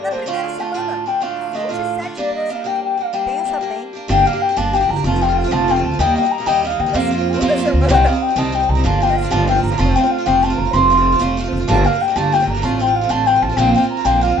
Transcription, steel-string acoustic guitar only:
Already playing: G2 D3 G3 A3 A#3 D4
0.11 G3 A3 A#3 D4
0.26 D2 A2 D3 A3 D4 F4
0.58 D3 A3 D4 F4
0.74 D2 A2 D3 A3 D4 F4
1.06 D3 A3 D4 F4
1.21 D2 A2 D3 A3 D4 F4
1.53 D3 A3 D4 F4
1.69 D2 A2 D3 A3 D4 F4
2.02 D3 A3 D4 F4
2.17 G3 A#3 D4 G4
2.49 G3 A#3 D4 G4
2.64 G3 A#3 D4 G4
2.97 A#3 D4 G4
3.13 G3 A#3 D4 G4
3.45 G3 A#3 D4 G4
3.61 G3 A#3 D4 G4
3.93 A#3 D4 G4
4.08 G3 A#3 D4 G4
4.26 G3 A#3 D4 G4
4.33 A#3 D4 G4
4.49 A#3 D4 G4
4.57 G3 A#3 D4 G4
4.73 G3 A#3 D4 G4
4.81 A#3 D4 G4
4.96 A#3 D4 G4
5.04 F3 A3 C4 F4
5.21 F3 A3 C4 F4
5.29 A3 C4 F4
5.44 A3 C4 F4
5.51 F3 A3 C4 F4
5.68 F3 A3 C4 F4
5.76 A3 C4 F4
5.92 A3 C4 F4
5.99 D#3 G3 A#3 D#4
6.16 D#3 G3 A#3 D#4
6.23 G3 A#3 D#4
6.38 G3 A#3 D#4
6.46 D#3 G3 A#3 D#4
6.63 D#3 G3 A#3 D#4
6.70 G3 A#3 D#4
6.86 G3 A#3 D#4
6.94 F2 C3 F3 A#3 C4 F4
7.11 F3 A#3 C4 F4
7.18 F3 A#3 C4 F4
7.33 F3 A#3 C4 F4
7.41 F2 C3 F3 A#3 C4 F4
7.58 F3 A#3 C4 F4
7.65 F3 A#3 C4 F4
7.81 F3 A#3 C4 F4
7.89 C3 D#3 G3 C4 D#4
8.06 D#3 G3 C4 D#4
8.12 G3 C4 D#4
8.29 G3 C4 D#4
8.36 C3 D#3 G3 C4 D#4
8.52 D#3 G3 C4 D#4
8.60 G3 C4 D#4
8.75 G3 C4 D#4
8.84 G2 D3 F3 A#3 D4 F4
9.00 F3 A#3 D4 F4
9.07 F3 A#3 D4 F4
9.22 F3 A#3 D4 F4
9.30 G2 D3 F3 A#3 D4 F4
9.47 F3 A#3 D4 F4
9.55 F3 A#3 D4 F4
9.70 F3 A#3 D4 F4
9.78 F3 A3 C4 F4
9.96 F3 A3 C4 F4
10.03 A3 C4 F4
10.18 A3 C4 F4
10.26 F3 A3 C4 F4
10.43 F3 A3 C4 F4
10.50 A3 C4 F4
10.65 A3 C4 F4
10.73 F3 A3 C4 F4
10.90 F3 A3 C4 F4
10.97 A3 C4 F4
11.12 A3 C4 F4
11.20 F3 A3 C4 F4
11.37 F3 A3 C4 F4
11.44 A3 C4 F4
11.60 A3 C4 F4
11.68 G2 D3 G3 A3 A#3 D4
11.84 G3 A3 A#3 D4
11.93 G3 A3 A#3 D4
12.08 G3 A3 A#3 D4
12.16 G2 D3 G3 A3 A#3 D4
12.32 G3 A3 A#3 D4
12.40 G3 A3 A#3 D4
12.55 G3 A3 A#3 D4
12.62 A2 D3 A3 C4 F4
12.79 D3 A3 C4 F4
12.87 A3 C4 F4
13.01 A3 C4 F4
13.09 A2 D3 A3 C4 F4
13.26 D3 A3 C4 F4
13.34 A3 C4 F4
13.49 A3 C4 F4
13.58 A#2 D3 A#3 C4 F4
13.74 D3 A#3 C4 F4
13.82 A#3 C4 F4
13.97 A#3 C4 F4
14.05 A#2 D3 A#3 C4 F4
14.21 D3 A#3 C4 F4
14.28 A#3 C4 F4

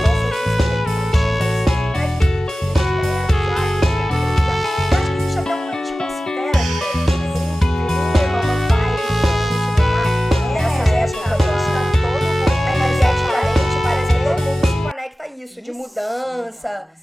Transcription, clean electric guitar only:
0.04 E4 A4
0.31 A4 C#5
0.59 G#4 B4
1.13 E4 A4
1.40 F#4 A4
1.67 E4 G#4
1.94 D4 F#4
2.20 F#4 A4
2.48 A4 C#5
2.75 F#4 B4
3.29 F#4 A4
3.56 F#4 A4
3.82 E4 G#4
4.10 D4 F#4
4.37 F#4 A4
4.64 E4 G#4
4.91 C#4 F#4
5.46 C#4 E4
5.73 D4 F#4
6.00 C#4 E4
6.26 D4 F#4
6.53 G#4 B4
6.81 B4 D5
7.08 G#4 C#5
7.62 G#4 B4
7.88 G#4 B4
8.16 E4 G#4
8.43 D4 F#4
8.70 E4 A4
8.97 A4 C#5
9.24 G#4 B4
9.78 E4 A4
10.05 F#4 A4
10.32 E4 G#4
10.59 D4 F#4
10.86 F#4 A4
11.13 A4 C#5
11.40 F#4 B4
11.94 F#4 A4
12.21 F#4 A4
12.47 E4 G#4
12.74 D4 F#4
13.01 F#4 A4
13.28 A4 C#5
13.55 F#4 B4
14.09 F#4 A4
14.37 F#4 A4
14.64 E4 G#4

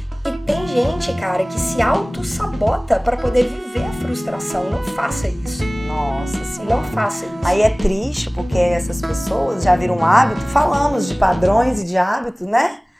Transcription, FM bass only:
Already playing: F1
0.85 F1
1.08 F2
1.58 F1
1.80 F1
2.18 A1
2.33 F1
2.68 E1
3.78 E1
4.01 E2
4.52 E1
4.73 E1
5.11 G#1
5.24 A#1
5.60 A1
6.70 A1
6.93 A2
7.44 A1
7.65 A1
8.03 C#2
8.17 A#1
8.53 A1
9.63 A1
9.86 A2
10.00 A2
10.37 B1
10.74 A1
11.10 A1
11.32 G#1
11.46 A1

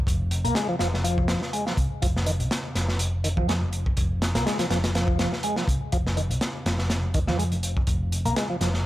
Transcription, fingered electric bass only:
0.07 F1
0.44 C2
0.80 F1
1.77 C2
2.03 F1
2.40 C2
2.75 F1
3.37 F2
3.62 F1
3.98 F1
4.35 C2
4.70 F1
5.67 C2
5.93 F1
6.30 C2
6.66 F1
7.28 F2
7.52 F1
7.87 F1
8.25 C2
8.61 F1

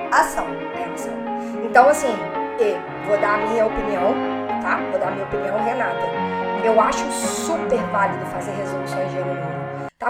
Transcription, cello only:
0.05 D#4
0.18 C#4
0.32 D#4
0.46 C#4
0.60 D#4
0.73 F4
0.87 D#4
1.00 A#3
1.53 G#3
1.80 D#4
2.34 C#4
2.88 D#4
3.68 C#4
3.96 C4
4.49 A#3
4.65 C#4
4.77 C4
5.04 C#4
6.13 F#3
6.55 G#3
6.68 A#3
6.81 C4
6.95 A#3
7.22 G#3
7.36 A#3
7.51 G#3
7.64 F#3
7.78 F3
8.07 C#3
8.23 D#3
8.37 C#3

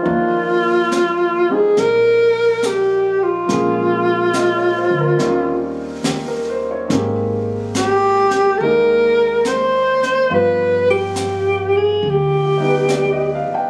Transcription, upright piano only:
Already playing: C5
0.02 D#3 F3 A#3 D4
0.07 F4
1.48 G3 C4 D#4
3.46 F3 G#3 A#3 C#4
3.51 G#4
4.34 D#5
4.56 C#5
4.77 C5
5.00 A#4
5.18 D#3 G3 C4 C#4 F4
6.04 G4
6.27 A#4
6.50 C5
6.71 C#5
6.88 D#3 G#3 A#3
6.92 C4 G4
8.61 G#3 A#3 D#4
10.29 F3 G3 B3 F4
12.46 G4
12.58 G3 B3 D#4
12.68 B4
12.90 D5
13.13 D#5
13.35 F5
13.54 G5

